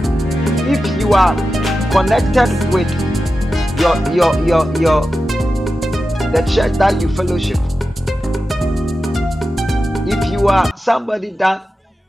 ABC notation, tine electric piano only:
X:1
M:4/4
L:1/16
Q:"Swing 16ths" 1/4=112
K:Ab
V:1 name="Tine electric piano"
[B,DFG]3 [B,DFG] z2 [B,DFG]2 [B,CEG]3 [B,CEG] z2 [B,CEG]2 | [G,A,CE]3 [A,CEG] z2 [A,CEG]2 z4 z [A,CEG] z2 | [B,DFG]3 [B,DFG] z2 [B,DFG]2 [B,CEG]3 [B,CEG] z2 [B,CEG]2 | [A,CEG]3 [A,CEG] z2 [A,CEG]2 z4 z [A,CEG] z2 |
[B,DFG]3 [B,DFG] z2 [B,DFG]2 [B,CEG]3 [B,CEG] z2 [B,CEG]2 |]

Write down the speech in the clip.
if you are connected with your your your your the church that you fellowship. If you are somebody that